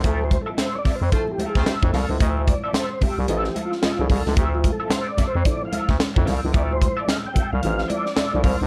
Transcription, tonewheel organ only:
0, 0, Header, 1, 2, 480
1, 0, Start_track
1, 0, Key_signature, -1, "minor"
1, 0, Tempo, 542005
1, 35, Time_signature, 4, 2, 24, 8
1, 7674, End_track
2, 0, Start_track
2, 0, Title_t, "Tonewheel organ"
2, 0, Program_c, 0, 16
2, 61, Note_on_c, 0, 69, 92
2, 211, Note_on_c, 0, 72, 100
2, 213, Note_off_c, 0, 69, 0
2, 368, Note_off_c, 0, 72, 0
2, 376, Note_on_c, 0, 69, 96
2, 443, Note_off_c, 0, 69, 0
2, 525, Note_on_c, 0, 72, 89
2, 666, Note_on_c, 0, 73, 74
2, 668, Note_off_c, 0, 72, 0
2, 684, Note_off_c, 0, 73, 0
2, 695, Note_on_c, 0, 74, 95
2, 847, Note_on_c, 0, 72, 82
2, 849, Note_off_c, 0, 74, 0
2, 990, Note_off_c, 0, 72, 0
2, 1003, Note_on_c, 0, 69, 109
2, 1163, Note_off_c, 0, 69, 0
2, 1164, Note_on_c, 0, 67, 92
2, 1308, Note_off_c, 0, 67, 0
2, 1325, Note_on_c, 0, 68, 95
2, 1484, Note_off_c, 0, 68, 0
2, 1486, Note_on_c, 0, 67, 79
2, 1555, Note_off_c, 0, 67, 0
2, 1640, Note_on_c, 0, 69, 75
2, 1860, Note_off_c, 0, 69, 0
2, 2193, Note_on_c, 0, 74, 90
2, 2431, Note_on_c, 0, 72, 89
2, 2440, Note_off_c, 0, 74, 0
2, 2679, Note_off_c, 0, 72, 0
2, 2683, Note_on_c, 0, 67, 75
2, 2913, Note_on_c, 0, 69, 88
2, 2925, Note_off_c, 0, 67, 0
2, 3062, Note_off_c, 0, 69, 0
2, 3080, Note_on_c, 0, 67, 85
2, 3151, Note_off_c, 0, 67, 0
2, 3232, Note_on_c, 0, 65, 80
2, 3549, Note_on_c, 0, 68, 85
2, 3562, Note_off_c, 0, 65, 0
2, 3700, Note_off_c, 0, 68, 0
2, 3700, Note_on_c, 0, 69, 89
2, 3855, Note_off_c, 0, 69, 0
2, 3867, Note_on_c, 0, 67, 90
2, 3941, Note_off_c, 0, 67, 0
2, 4027, Note_on_c, 0, 65, 84
2, 4178, Note_off_c, 0, 65, 0
2, 4182, Note_on_c, 0, 69, 99
2, 4352, Note_off_c, 0, 69, 0
2, 4352, Note_on_c, 0, 72, 97
2, 4501, Note_on_c, 0, 74, 95
2, 4502, Note_off_c, 0, 72, 0
2, 4655, Note_off_c, 0, 74, 0
2, 4670, Note_on_c, 0, 72, 100
2, 4834, Note_on_c, 0, 74, 108
2, 4836, Note_off_c, 0, 72, 0
2, 4983, Note_off_c, 0, 74, 0
2, 5004, Note_on_c, 0, 77, 105
2, 5222, Note_off_c, 0, 77, 0
2, 5810, Note_on_c, 0, 74, 109
2, 5871, Note_off_c, 0, 74, 0
2, 5957, Note_on_c, 0, 72, 97
2, 6192, Note_on_c, 0, 74, 83
2, 6194, Note_off_c, 0, 72, 0
2, 6283, Note_off_c, 0, 74, 0
2, 6288, Note_on_c, 0, 77, 103
2, 6349, Note_off_c, 0, 77, 0
2, 6431, Note_on_c, 0, 79, 103
2, 6648, Note_off_c, 0, 79, 0
2, 6665, Note_on_c, 0, 77, 104
2, 6974, Note_off_c, 0, 77, 0
2, 6996, Note_on_c, 0, 74, 103
2, 7468, Note_on_c, 0, 72, 96
2, 7489, Note_off_c, 0, 74, 0
2, 7674, Note_off_c, 0, 72, 0
2, 7674, End_track
0, 0, End_of_file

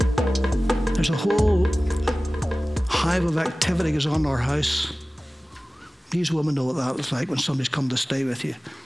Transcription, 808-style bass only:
0, 0, Header, 1, 2, 480
1, 0, Start_track
1, 0, Key_signature, -1, "minor"
1, 0, Tempo, 344828
1, 6, Time_signature, 4, 2, 24, 8
1, 11222, End_track
2, 0, Start_track
2, 0, Title_t, "808-style bass"
2, 0, Program_c, 0, 38
2, 247, Note_on_c, 0, 36, 101
2, 708, Note_off_c, 0, 36, 0
2, 726, Note_on_c, 0, 29, 98
2, 1446, Note_off_c, 0, 29, 0
2, 1927, Note_on_c, 0, 38, 97
2, 3348, Note_off_c, 0, 38, 0
2, 3369, Note_on_c, 0, 38, 94
2, 3829, Note_off_c, 0, 38, 0
2, 4090, Note_on_c, 0, 36, 92
2, 4550, Note_off_c, 0, 36, 0
2, 5047, Note_on_c, 0, 38, 97
2, 5508, Note_off_c, 0, 38, 0
2, 5769, Note_on_c, 0, 38, 97
2, 7189, Note_off_c, 0, 38, 0
2, 7208, Note_on_c, 0, 38, 91
2, 7669, Note_off_c, 0, 38, 0
2, 7930, Note_on_c, 0, 36, 96
2, 8389, Note_off_c, 0, 36, 0
2, 8410, Note_on_c, 0, 38, 89
2, 9109, Note_off_c, 0, 38, 0
2, 9131, Note_on_c, 0, 29, 90
2, 9590, Note_off_c, 0, 29, 0
2, 11222, End_track
0, 0, End_of_file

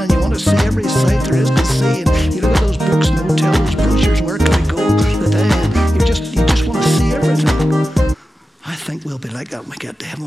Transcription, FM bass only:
0, 0, Header, 1, 2, 480
1, 0, Start_track
1, 0, Key_signature, -3, "major"
1, 0, Tempo, 491803
1, 94, Time_signature, 4, 2, 24, 8
1, 7955, End_track
2, 0, Start_track
2, 0, Title_t, "FM bass"
2, 0, Program_c, 0, 39
2, 94, Note_on_c, 0, 36, 100
2, 335, Note_off_c, 0, 36, 0
2, 454, Note_on_c, 0, 43, 104
2, 775, Note_off_c, 0, 43, 0
2, 934, Note_on_c, 0, 48, 95
2, 1175, Note_off_c, 0, 48, 0
2, 1291, Note_on_c, 0, 48, 98
2, 1533, Note_off_c, 0, 48, 0
2, 1654, Note_on_c, 0, 48, 84
2, 1895, Note_off_c, 0, 48, 0
2, 2012, Note_on_c, 0, 39, 105
2, 2253, Note_off_c, 0, 39, 0
2, 2373, Note_on_c, 0, 34, 103
2, 2694, Note_off_c, 0, 34, 0
2, 2854, Note_on_c, 0, 51, 94
2, 3094, Note_off_c, 0, 51, 0
2, 3215, Note_on_c, 0, 51, 106
2, 3576, Note_on_c, 0, 39, 86
2, 3590, Note_off_c, 0, 51, 0
2, 3655, Note_off_c, 0, 39, 0
2, 3694, Note_on_c, 0, 32, 108
2, 4095, Note_off_c, 0, 32, 0
2, 4294, Note_on_c, 0, 39, 105
2, 4615, Note_off_c, 0, 39, 0
2, 4774, Note_on_c, 0, 44, 91
2, 5015, Note_off_c, 0, 44, 0
2, 5134, Note_on_c, 0, 44, 103
2, 5375, Note_off_c, 0, 44, 0
2, 5496, Note_on_c, 0, 44, 89
2, 5575, Note_off_c, 0, 44, 0
2, 5614, Note_on_c, 0, 39, 109
2, 6015, Note_off_c, 0, 39, 0
2, 6212, Note_on_c, 0, 34, 104
2, 6534, Note_off_c, 0, 34, 0
2, 6694, Note_on_c, 0, 51, 94
2, 6934, Note_off_c, 0, 51, 0
2, 7052, Note_on_c, 0, 51, 98
2, 7293, Note_off_c, 0, 51, 0
2, 7413, Note_on_c, 0, 51, 91
2, 7654, Note_off_c, 0, 51, 0
2, 7774, Note_on_c, 0, 36, 102
2, 7955, Note_off_c, 0, 36, 0
2, 7955, End_track
0, 0, End_of_file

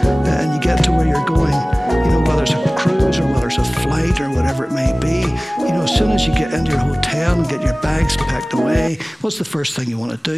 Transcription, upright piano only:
0, 0, Header, 1, 2, 480
1, 0, Start_track
1, 0, Tempo, 740741
1, 20, Time_signature, 4, 2, 24, 8
1, 5752, End_track
2, 0, Start_track
2, 0, Title_t, "Upright piano"
2, 0, Program_c, 0, 0
2, 0, Control_c, 0, 64, 127
2, 9, Note_on_c, 0, 59, 74
2, 19, Note_on_c, 0, 66, 69
2, 28, Control_c, 0, 64, 0
2, 29, Note_on_c, 0, 68, 73
2, 40, Note_on_c, 0, 73, 82
2, 138, Control_c, 0, 64, 127
2, 742, Note_on_c, 0, 83, 77
2, 774, Note_off_c, 0, 59, 0
2, 779, Note_off_c, 0, 66, 0
2, 784, Note_off_c, 0, 68, 0
2, 790, Note_off_c, 0, 73, 0
2, 964, Note_off_c, 0, 83, 0
2, 985, Note_on_c, 0, 80, 73
2, 1206, Note_off_c, 0, 80, 0
2, 1209, Note_on_c, 0, 59, 81
2, 1220, Note_on_c, 0, 66, 75
2, 1224, Note_on_c, 0, 77, 64
2, 1229, Note_on_c, 0, 68, 80
2, 1240, Note_on_c, 0, 70, 92
2, 1445, Note_off_c, 0, 77, 0
2, 1461, Note_on_c, 0, 75, 76
2, 1684, Note_off_c, 0, 75, 0
2, 1702, Note_on_c, 0, 73, 73
2, 1793, Note_off_c, 0, 59, 0
2, 1799, Note_off_c, 0, 66, 0
2, 1804, Note_off_c, 0, 68, 0
2, 1809, Note_off_c, 0, 70, 0
2, 1924, Note_off_c, 0, 73, 0
2, 1929, Note_on_c, 0, 59, 65
2, 1940, Note_on_c, 0, 63, 60
2, 1950, Control_c, 0, 64, 0
2, 1951, Note_on_c, 0, 64, 59
2, 1961, Note_on_c, 0, 73, 72
2, 2077, Control_c, 0, 64, 127
2, 2694, Note_off_c, 0, 59, 0
2, 2700, Note_off_c, 0, 63, 0
2, 2705, Note_off_c, 0, 64, 0
2, 2710, Note_off_c, 0, 73, 0
2, 3609, Note_on_c, 0, 59, 66
2, 3621, Note_on_c, 0, 63, 64
2, 3632, Note_on_c, 0, 64, 63
2, 3642, Note_on_c, 0, 73, 72
2, 3811, Note_off_c, 0, 59, 0
2, 3817, Note_off_c, 0, 63, 0
2, 3823, Note_off_c, 0, 64, 0
2, 3828, Note_off_c, 0, 73, 0
2, 3848, Note_on_c, 0, 58, 69
2, 3858, Note_on_c, 0, 63, 60
2, 3868, Control_c, 0, 64, 0
2, 3870, Note_on_c, 0, 66, 59
2, 3880, Note_on_c, 0, 73, 73
2, 3970, Control_c, 0, 64, 127
2, 4614, Note_off_c, 0, 58, 0
2, 4619, Note_off_c, 0, 63, 0
2, 4625, Note_off_c, 0, 66, 0
2, 4630, Note_off_c, 0, 73, 0
2, 5530, Note_on_c, 0, 58, 74
2, 5541, Note_on_c, 0, 63, 63
2, 5551, Note_on_c, 0, 66, 69
2, 5562, Note_on_c, 0, 75, 82
2, 5731, Note_off_c, 0, 58, 0
2, 5737, Note_off_c, 0, 63, 0
2, 5742, Note_off_c, 0, 66, 0
2, 5747, Note_off_c, 0, 75, 0
2, 5752, End_track
0, 0, End_of_file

